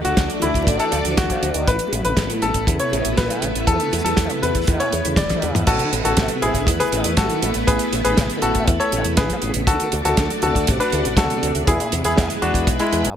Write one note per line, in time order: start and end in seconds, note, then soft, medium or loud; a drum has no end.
0.00 1.63 A3 medium
0.00 1.65 D4 medium
0.00 1.65 F#4 medium
0.00 1.65 D5 medium
0.05 0.15 D2 medium
0.05 0.28 F#4 medium
0.05 closed hi-hat medium
0.17 0.27 D2 loud
0.17 kick loud
0.17 snare loud
0.17 closed hi-hat medium
0.30 closed hi-hat soft
0.42 0.52 D2 medium
0.42 0.66 E4 medium
0.42 closed hi-hat medium
0.54 0.64 D2 medium
0.54 kick medium
0.54 closed hi-hat medium
0.67 0.77 A1 loud
0.67 kick loud
0.67 closed hi-hat medium
0.79 1.03 A4 medium
0.79 closed hi-hat soft
0.92 1.02 D2 medium
0.92 closed hi-hat medium
1.05 1.14 D2 medium
1.05 closed hi-hat medium
1.17 1.27 D2 loud
1.17 1.49 F#4 medium
1.17 kick loud
1.17 snare loud
1.17 closed hi-hat medium
1.30 kick medium
1.30 closed hi-hat medium
1.42 1.52 D2 medium
1.42 closed hi-hat medium
1.54 1.64 D2 medium
1.54 closed hi-hat medium
1.67 1.77 A1 loud
1.67 5.63 A3 medium
1.67 5.63 B3 medium
1.67 5.63 E4 medium
1.67 5.63 B4 medium
1.67 1.91 B4 loud
1.67 kick loud
1.67 closed hi-hat medium
1.79 closed hi-hat medium
1.92 2.02 A1 medium
1.92 closed hi-hat medium
2.05 2.14 A1 medium
2.05 2.28 B4 medium
2.05 closed hi-hat soft
2.17 2.27 A1 loud
2.17 kick medium
2.17 snare loud
2.17 closed hi-hat medium
2.30 closed hi-hat medium
2.42 2.52 A1 medium
2.42 2.66 A4 medium
2.42 closed hi-hat medium
2.54 2.64 A1 medium
2.54 kick medium
2.54 closed hi-hat medium
2.67 2.77 E2 loud
2.67 kick loud
2.67 closed hi-hat medium
2.79 3.03 C#5 medium
2.79 closed hi-hat medium
2.92 3.02 A1 medium
2.92 closed hi-hat medium
3.05 3.14 A1 medium
3.05 closed hi-hat medium
3.17 3.27 A1 loud
3.17 3.48 B4 medium
3.17 kick loud
3.17 snare loud
3.17 closed hi-hat medium
3.30 closed hi-hat medium
3.42 3.52 A1 medium
3.42 closed hi-hat medium
3.55 3.64 A1 medium
3.55 closed hi-hat medium
3.67 3.77 E2 loud
3.67 3.91 A4 loud
3.67 kick loud
3.67 closed hi-hat medium
3.80 closed hi-hat medium
3.92 4.02 E2 medium
3.92 closed hi-hat medium
4.04 4.15 E2 medium
4.04 4.28 A4 medium
4.04 closed hi-hat medium
4.17 4.27 E2 loud
4.17 kick medium
4.17 snare loud
4.17 closed hi-hat loud
4.30 closed hi-hat medium
4.42 4.52 E2 medium
4.42 4.66 B4 medium
4.42 closed hi-hat medium
4.55 4.65 E2 medium
4.55 kick medium
4.55 closed hi-hat medium
4.67 4.77 E2 medium
4.67 kick loud
4.67 closed hi-hat medium
4.80 5.03 C#5 medium
4.80 closed hi-hat soft
4.92 5.02 E2 medium
4.92 closed hi-hat medium
5.05 5.15 E2 medium
5.05 closed hi-hat medium
5.16 5.26 E1 loud
5.16 5.48 D5 medium
5.16 kick loud
5.16 snare loud
5.16 closed hi-hat loud
5.16 high tom medium
5.29 kick medium
5.29 closed hi-hat medium
5.29 high tom medium
5.42 5.52 E2 medium
5.42 closed hi-hat medium
5.55 5.65 E2 medium
5.55 closed hi-hat medium
5.55 mid tom medium
5.67 5.77 A1 loud
5.67 9.63 A3 medium
5.67 9.63 B3 medium
5.67 9.63 E4 medium
5.67 5.91 F#4 medium
5.67 5.91 A4 loud
5.67 9.63 B4 medium
5.67 kick loud
5.67 closed hi-hat loud
5.67 crash loud
5.79 closed hi-hat medium
5.92 6.02 A1 loud
5.92 closed hi-hat medium
6.05 6.14 A1 medium
6.05 6.28 F#4 medium
6.05 6.28 A4 medium
6.05 closed hi-hat medium
6.17 6.27 A1 loud
6.17 kick loud
6.17 snare loud
6.17 closed hi-hat loud
6.28 closed hi-hat medium
6.42 6.52 A1 medium
6.42 6.66 E4 medium
6.42 6.66 G#4 medium
6.42 closed hi-hat medium
6.54 6.64 A1 medium
6.54 kick medium
6.54 closed hi-hat medium
6.67 6.77 E2 loud
6.67 kick loud
6.67 closed hi-hat loud
6.80 7.03 G#4 medium
6.80 7.03 B4 medium
6.80 closed hi-hat medium
6.92 7.02 A1 medium
6.92 closed hi-hat medium
7.04 7.14 E2 medium
7.04 closed hi-hat medium
7.17 7.27 A1 loud
7.17 7.48 F#4 medium
7.17 7.48 A4 medium
7.17 kick loud
7.17 snare loud
7.17 closed hi-hat medium
7.30 closed hi-hat medium
7.42 7.52 A1 loud
7.42 closed hi-hat medium
7.54 7.65 A1 medium
7.54 closed hi-hat medium
7.67 7.77 A1 loud
7.67 7.91 G#4 medium
7.67 7.91 B4 loud
7.67 kick loud
7.67 closed hi-hat medium
7.79 closed hi-hat medium
7.92 8.02 A1 medium
7.92 closed hi-hat medium
8.04 8.15 A1 medium
8.04 8.28 G#4 medium
8.04 8.28 B4 loud
8.04 closed hi-hat medium
8.17 8.27 A1 loud
8.17 kick loud
8.17 snare loud
8.17 closed hi-hat loud
8.30 closed hi-hat medium
8.42 8.52 A1 medium
8.42 8.66 F#4 medium
8.42 8.66 A4 loud
8.42 closed hi-hat medium
8.55 8.65 A1 medium
8.55 kick medium
8.55 closed hi-hat medium
8.68 8.77 E2 loud
8.68 kick loud
8.68 closed hi-hat medium
8.80 9.03 A4 medium
8.80 9.03 C#5 medium
8.80 closed hi-hat soft
8.92 9.02 A1 medium
8.92 closed hi-hat medium
9.04 9.15 E2 medium
9.04 closed hi-hat medium
9.17 9.27 A1 loud
9.17 9.48 G#4 medium
9.17 9.48 B4 medium
9.17 kick loud
9.17 snare loud
9.17 closed hi-hat loud
9.30 kick medium
9.30 closed hi-hat medium
9.42 9.52 A1 medium
9.42 closed hi-hat medium
9.54 9.65 A1 medium
9.54 closed hi-hat medium
9.67 9.77 D2 loud
9.67 11.65 A3 medium
9.67 11.66 D4 medium
9.67 9.91 F#4 medium
9.67 11.65 F#4 medium
9.67 9.91 A4 loud
9.67 11.65 D5 medium
9.67 kick loud
9.67 closed hi-hat medium
9.80 closed hi-hat medium
9.92 10.02 D2 medium
9.92 closed hi-hat medium
10.05 10.15 D2 medium
10.05 10.28 F#4 medium
10.05 10.28 A4 medium
10.05 closed hi-hat medium
10.17 10.27 D2 loud
10.17 kick loud
10.17 snare loud
10.17 closed hi-hat medium
10.30 closed hi-hat medium
10.42 10.52 D2 medium
10.42 10.66 F#4 medium
10.42 10.66 A4 loud
10.42 closed hi-hat medium
10.55 10.65 D2 medium
10.55 kick medium
10.55 closed hi-hat medium
10.67 10.78 A1 loud
10.67 kick loud
10.67 closed hi-hat loud
10.80 11.03 D4 medium
10.80 11.03 B4 loud
10.80 closed hi-hat medium
10.92 11.02 D2 loud
10.92 closed hi-hat medium
11.05 11.14 A1 medium
11.05 closed hi-hat medium
11.17 11.27 D2 loud
11.17 11.49 F#4 medium
11.17 11.49 A4 medium
11.17 kick loud
11.17 snare loud
11.17 closed hi-hat medium
11.30 closed hi-hat soft
11.42 11.52 D2 medium
11.42 closed hi-hat medium
11.55 11.65 D2 medium
11.55 closed hi-hat medium
11.67 11.77 E2 loud
11.67 13.10 G#3 medium
11.67 13.10 B3 medium
11.67 13.10 E4 medium
11.67 11.91 E4 medium
11.67 11.91 G#4 loud
11.67 13.10 B4 loud
11.67 kick loud
11.67 closed hi-hat loud
11.80 closed hi-hat soft
11.92 12.02 E2 medium
11.92 closed hi-hat medium
12.04 12.14 E2 medium
12.04 12.28 E4 medium
12.04 12.28 G#4 medium
12.04 closed hi-hat medium
12.17 12.27 E2 loud
12.17 kick loud
12.17 snare loud
12.17 closed hi-hat loud
12.30 closed hi-hat medium
12.42 12.52 E2 medium
12.42 12.66 D4 medium
12.42 12.66 F#4 medium
12.42 closed hi-hat medium
12.54 12.64 E2 medium
12.54 kick medium
12.54 closed hi-hat medium
12.67 12.77 B1 loud
12.67 kick loud
12.67 closed hi-hat medium
12.79 13.03 G#3 medium
12.79 13.03 E4 medium
12.79 closed hi-hat medium
12.92 13.02 E2 medium
12.92 closed hi-hat medium
13.05 13.10 B1 medium
13.05 closed hi-hat medium